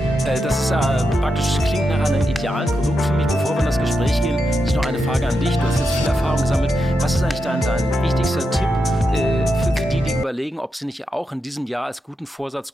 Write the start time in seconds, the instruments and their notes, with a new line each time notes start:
Already playing: fretless electric bass A1, analog synth pad C3 G3 A4 C5, tine electric piano E3 A3 C4 G4 A4, synth pluck G4, vibraphone E5
0.04 low conga
0.20 fretless electric bass E1, shaker
0.36 shaker
0.50 fretless electric bass C2, tine electric piano A3 C4 E4 G4 A4, synth pluck A4, shaker
0.81 fretless electric bass A1, vibraphone F5, low conga, shaker
0.98 shaker
1.09 fretless electric bass G1, analog synth pad D3 A#3, tine electric piano G3 A#3 D4, synth pluck F4, kick
1.13 analog synth pad G3 F4, tine electric piano F4 A4, shaker
1.44 shaker
1.59 vibraphone E5, kick, shaker
1.75 vibraphone D5, shaker
2.05 synth pluck D5, shaker
2.21 kick, low conga, shaker
2.36 vibraphone F5, finger snap, shaker
2.67 synth pluck A#4, kick, shaker
2.83 fretless electric bass D2, shaker
2.97 tine electric piano G3 A#3 D4 F4 A4, shaker
3.28 fretless electric bass G2, synth pluck G4, vibraphone E5, shaker
3.45 shaker
3.56 fretless electric bass A#1, tine electric piano A#3 C4 D4, analog synth pad A5, kick, shaker
3.61 tine electric piano F4 A5
3.91 shaker
4.06 vibraphone D5, kick, shaker
4.22 synth pluck F4, shaker
4.31 vibraphone D5
4.38 vibraphone C5
4.53 shaker
4.68 kick, low conga, shaker
4.83 synth pluck A4, vibraphone A#4, finger snap, reverse cymbal, shaker
4.99 low conga
5.14 fretless electric bass F1, kick, shaker
5.30 fretless electric bass A#1, shaker
5.45 synth pluck F5, shaker
5.59 tine electric piano A#3 C4 D4 F4 C5
5.76 fretless electric bass F1, synth pluck D5, vibraphone E5, kick, low conga, shaker
5.92 shaker
6.02 tine electric piano G3 C4 E4
6.07 fretless electric bass F1, analog synth pad C3 F3 E5, synth pluck E4, tine electric piano F4 A4, kick, shaker
6.38 shaker
6.53 vibraphone D5, kick, shaker
6.69 vibraphone C5, shaker
6.99 synth pluck C5, shaker
7.15 kick, low conga, shaker
7.31 vibraphone E5, finger snap, shaker
7.61 synth pluck A4, vibraphone C5, kick, shaker
7.78 fretless electric bass C2, shaker
7.90 tine electric piano G3 C4 E4 F4 A4, shaker
8.23 fretless electric bass F2, synth pluck F4, shaker
8.40 shaker
8.51 fretless electric bass A1, analog synth pad G3, tine electric piano A3 C4 E4, vibraphone G5, kick, shaker
8.55 tine electric piano G4 A4
8.86 shaker
9.01 kick, shaker
9.09 vibraphone F5
9.15 synth pluck E4, vibraphone E5, shaker
9.47 vibraphone E5, shaker
9.62 kick, low conga, shaker
9.71 vibraphone E5
9.76 synth pluck G4, vibraphone D5, finger snap, shaker
9.93 low conga
10.07 fretless electric bass E1, vibraphone C5, shaker